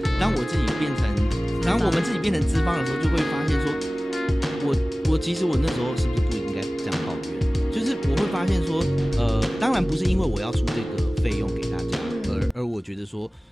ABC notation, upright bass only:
X:1
M:4/4
L:1/16
Q:"Swing 16ths" 1/4=96
K:Bbm
V:1 name="Upright bass" clef=bass
F,,,2 z6 B,,,2 B,,,2 z2 E,,2 | z16 | z16 | z8 G,,,2 A,,,2 z2 G,,, z |
F,,,2 z6 B,,,2 B,,,2 z2 E,,2 |]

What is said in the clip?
当我自己变成，当我们自己变成资方的时候，就会发现说，我我其实我那时候是不是不应该这样抱怨？就是我会发现说，呃，当然不是因为我要出这个费用给大家，而而我觉得说，